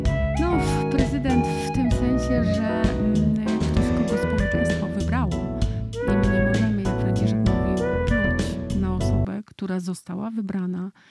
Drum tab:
CC |------------|------------|x-----------|------------|
HH |x-x-x-x-x-x-|x-x-x-x-x---|--x-x-x-x-x-|x-x-x-x-x-x-|
SD |------o-----|------o---oo|------o-----|------o-----|
BD |o-----o-----|o-----o-----|o---o-------|o---o-------|

CC |------------|
HH |x-x-x-x-x-x-|
SD |------o-----|
BD |o---o-------|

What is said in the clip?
no, prezydent w tym sensie, że mm, ktoś, kogo społeczeństwo wybrało. I my nie możemy, jak Franciszek mówił, pluć na osobę, która została wybrana